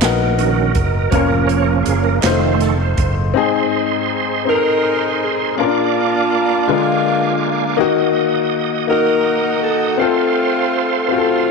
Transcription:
Already playing: D#4 F#4 A#4 D#5
0.00 A#1 B3 D#4 F#4 A#4, snare, clap, closed hi-hat
0.05 F#5
0.38 D#3 C#4 F#4 A#4, closed hi-hat
0.75 F#1 A#4, kick, closed hi-hat
1.10 F1 F3 A#3 C4 C#4 F4 C#5, kick, closed hi-hat
1.15 C#4 A#4
1.28 A#4
1.47 C#5, closed hi-hat
1.64 A#4
1.83 F#1 G#4, closed hi-hat
1.99 C#5
2.04 A#4
2.21 F1 F#3 C4 D#4 C5 D#5, snare, clap, closed hi-hat
2.25 D#3 A3 C4 F4 C5
2.43 C5
2.60 A4, snare, closed hi-hat
2.81 C5
2.98 F#1, kick, closed hi-hat
3.34 G#2 C4 D#4 G#4 C5 D#5 C6
4.45 C4 D#4 A4 A#4
4.55 A#4
5.23 G#4
5.57 A#2 A#3 C#4 D4 F4 A#4 D5 F5 D6
5.61 D4 F4
6.67 D3 G#3 A#3 D4 F4 A#4 F5 G#5 D6
7.77 D#3 A#3 D#4 F#4 D#5 F#5 D#6
8.87 A#3 D#4 F#4 A#4
9.62 A4
9.97 A3 C4 F4 A4 C5 F5 C6
10.02 A4
11.09 A3 C4 F4 F#4
11.18 A4

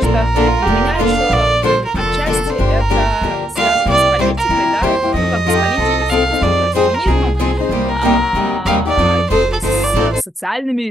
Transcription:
0.02 A#1 D3 F3 A#3 D4 A4 A#4
0.35 D3 F3 A#3 D4 A4
0.47 F4
0.63 F1 G4
0.67 D3 F3 A#3 D4 A4
0.95 D3 F4
1.00 F3 A#3 D4 A4 F5
1.09 D4
1.18 A#3 D4 A4
1.30 A#1 D3 F3 A#3 D4 A4 D5
1.63 D3 F3 A#3 D4 A4 C5
1.85 A#4
1.94 F1 D3 F3 A#3 D4 A4
2.26 D3 F3 A#3 D4 A4
2.46 A#3 D4 A4
2.50 C5
2.58 G1 D3 F3 A#3 D4 G4
2.81 A#4
2.90 D3 F3 A#3 D4 G4
3.21 D2 D3 F3 A#3 D4 G4
3.56 D3 F3 A#3 D4 G4 F5
3.74 A#3 D4 G4
3.86 C2 C3 G3 A#3 E4 G4
3.90 D5
4.19 C3 G3 A#3 E4 G4 C5
4.37 A#4
4.49 D2 C3 G3 A#3 E4 G4
4.82 E2 C3 G3 A#3 E4 G4 C5
5.02 A#3 E4 G4
5.14 F2 F3 C4 D#4 A4 D#5
5.46 F3 C4 D#4 F4 A4
5.56 G4
5.78 C2 F3 C4 D#4 A4
6.10 F3 C4 D#4 A4 F5
6.31 C4 D#4 A4
6.41 F2 F3 C4 D#4 G#4 D5
6.75 F3 C4 D#4 G#4 C5
6.94 A#4
7.06 C2 F3 C4 D#4 G#4
7.37 F3 C4 G#4
7.41 D#4 G#4
7.57 C4 D#4 G#4 C5
7.69 C2 C3 G3 A#3 D#4 G4
7.89 A#4
8.05 C3 G3 A#3 D#4 G4
8.33 D2 C3 G3 A#3 D#4
8.37 G4
8.65 D#2 C3 G3 A#3 D#4 G4 F5
8.85 A#3 D#4 G4 D5
8.98 F2 F3 C4 D#4 A4
9.30 F1 F3 C4 D#4 A4 C5
9.52 A4
9.62 G1 F3 C4 D#4 A4 C5
9.83 D5
9.94 A1 F3 C4 D#4 A4
10.13 C4 D#4 A4 C5

